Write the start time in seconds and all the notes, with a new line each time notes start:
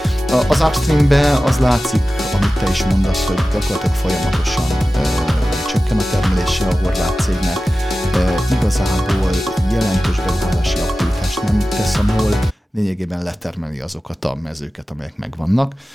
Already playing: E4 F#4 A4 C#5 F#5 G#5
0.04 F#1, kick, closed hi-hat, tambourine
0.17 closed hi-hat, tambourine
0.28 E4 F#4 A4 C#5 F#5, open hi-hat, tambourine, high conga
0.42 F#1, snare, closed hi-hat, tambourine
0.52 kick, snare, clap, closed hi-hat, tambourine
0.66 E4 F#4 A4 C#5 F#5, snare, clap, closed hi-hat, tambourine
0.76 B1, open hi-hat, tambourine, high woodblock
0.89 D4 F#4 A4 B4 F#5, snare, closed hi-hat, tambourine, high conga
1.00 kick, closed hi-hat, tambourine
1.13 B1 D4 F#4 A4 B4 F#5, snare, closed hi-hat, tambourine
1.23 open hi-hat, tambourine
1.37 closed hi-hat, tambourine, high woodblock
1.47 B1 D4 F#4 A4 B4 F#5, kick, snare, clap, closed hi-hat, tambourine
1.61 snare, closed hi-hat, tambourine
1.71 snare, open hi-hat, tambourine
1.84 E4 F#4 A4 C#5 F#5, closed hi-hat, tambourine, high woodblock
1.95 F#1, kick, closed hi-hat, tambourine
2.08 closed hi-hat, tambourine
2.19 E4 F#4 A4 C#5 F#5, open hi-hat, tambourine, high conga
2.31 F#1, snare, closed hi-hat, tambourine
2.43 kick, snare, clap, closed hi-hat, tambourine
2.56 E4 F#4 A4 C#5 F#5, snare, closed hi-hat, tambourine
2.66 E1, open hi-hat, tambourine, high woodblock
2.80 E4 F#4 A4 C#5 F#5, closed hi-hat, tambourine, high conga
2.91 kick, closed hi-hat, tambourine
3.04 E1 D4 F#4 G#4 C#5 E5, closed hi-hat, tambourine
3.14 open hi-hat, tambourine
3.28 closed hi-hat, tambourine, high woodblock
3.38 F#1 D4 C#5, kick, snare, clap, closed hi-hat, tambourine
3.51 snare, closed hi-hat, tambourine
3.62 snare, open hi-hat, tambourine
3.75 E4 F#4 A4 C#5 F#5, closed hi-hat, tambourine, high woodblock
3.86 F#1, kick, closed hi-hat, tambourine
3.99 closed hi-hat, tambourine
4.09 E4 F#4 A4 C#5 F#5, open hi-hat, tambourine, high conga
4.22 F#1, snare, closed hi-hat, tambourine
4.33 kick, snare, clap, closed hi-hat, tambourine
4.46 E4 F#4 A4 C#5 F#5, snare, clap, closed hi-hat, tambourine
4.57 B1, open hi-hat, tambourine, high woodblock
4.70 D4 F#4 A4 B4 F#5, snare, closed hi-hat, tambourine, high conga
4.81 kick, closed hi-hat, tambourine
4.93 B1 D4 F#4 A4 B4 F#5, snare, closed hi-hat, tambourine
5.05 open hi-hat, tambourine
5.18 closed hi-hat, tambourine, high woodblock
5.28 A1, kick, snare, clap, closed hi-hat, tambourine
5.42 D4 F#4 A4 B4 F#5, snare, closed hi-hat, tambourine
5.52 D4 F#4 A4 B4 F#5, snare, open hi-hat, tambourine
5.66 closed hi-hat, tambourine, high woodblock
5.76 F#1, kick, closed hi-hat, tambourine
5.90 closed hi-hat, tambourine
6.00 E4 F#4 A4 C#5 F#5, open hi-hat, tambourine, high conga
6.13 F#1, snare, closed hi-hat, tambourine
6.24 kick, snare, clap, closed hi-hat, tambourine
6.37 E4 F#4 A4 C#5 F#5, snare, closed hi-hat, tambourine
6.47 E1, open hi-hat, tambourine, high woodblock
6.61 E4 F#4 A4 C#5 F#5, closed hi-hat, tambourine, high conga
6.71 kick, closed hi-hat, tambourine
6.85 E1 D4 F#4 G#4 C#5 E5, closed hi-hat, tambourine
6.95 open hi-hat, tambourine
7.09 closed hi-hat, tambourine, high woodblock
7.19 F#1 D4 F#4 G#4 C#5, kick, snare, clap, closed hi-hat, tambourine
7.32 snare, closed hi-hat, tambourine
7.43 snare, open hi-hat, tambourine
7.56 E4 F#4 A4 C#5 F#5, closed hi-hat, tambourine, high woodblock
7.67 F#1, kick, closed hi-hat, tambourine
7.79 closed hi-hat, tambourine
7.90 E4 F#4 A4 C#5 F#5, open hi-hat, tambourine, high conga
8.04 F#1, snare, closed hi-hat, tambourine
8.14 kick, snare, clap, closed hi-hat, tambourine
8.27 E4 F#4 A4 C#5 F#5, snare, clap, closed hi-hat, tambourine
8.38 B1, open hi-hat, tambourine, high woodblock
8.51 D4 F#4 A4 B4 F#5, snare, closed hi-hat, tambourine, high conga
8.62 kick, closed hi-hat, tambourine
8.75 B1 D4 F#4 A4 B4 F#5, snare, closed hi-hat, tambourine
8.86 open hi-hat, tambourine
8.98 closed hi-hat, tambourine, high woodblock
9.10 B1 D4 F#4 A4 B4 F#5, kick, snare, clap, closed hi-hat, tambourine
9.22 snare, closed hi-hat, tambourine
9.33 snare, open hi-hat, tambourine
9.47 E4 F#4 A4 C#5 F#5, closed hi-hat, tambourine, high woodblock
9.57 F#1, kick, closed hi-hat, tambourine
9.70 closed hi-hat, tambourine
9.81 E4 F#4 A4 C#5 F#5, open hi-hat, tambourine, high conga
9.94 F#1, snare, closed hi-hat, tambourine
10.05 kick, snare, clap, closed hi-hat, tambourine
10.18 E4 F#4 A4 C#5 F#5, snare, closed hi-hat, tambourine
10.28 E1, open hi-hat, tambourine, high woodblock
10.41 E4 F#4 A4 C#5 F#5, closed hi-hat, tambourine, high conga
10.52 kick, closed hi-hat, tambourine
10.66 E1 D4 F#4 G#4 C#5 E5, closed hi-hat, tambourine
10.76 open hi-hat, tambourine
10.89 closed hi-hat, tambourine, high woodblock
11.00 F#1 D4 F#4 G#4 E5, kick, snare, clap, closed hi-hat, tambourine
11.13 snare, closed hi-hat, tambourine
11.23 snare, open hi-hat, tambourine
11.37 E4 F#4 A4 C#5 F#5, closed hi-hat, tambourine, high woodblock
11.47 F#1, kick, closed hi-hat, tambourine
11.61 closed hi-hat, tambourine
11.71 E4 F#4 A4 C#5 F#5, open hi-hat, tambourine, high conga
11.84 F#1, snare, closed hi-hat, tambourine
11.95 kick, snare, clap, closed hi-hat, tambourine
12.08 E4 F#4 A4 C#5 F#5, snare, clap, closed hi-hat, tambourine
12.19 B1, open hi-hat, tambourine, high woodblock
12.32 D4 F#4 A4 B4 F#5, snare, closed hi-hat, tambourine, high conga
12.42 kick, snare, closed hi-hat, tambourine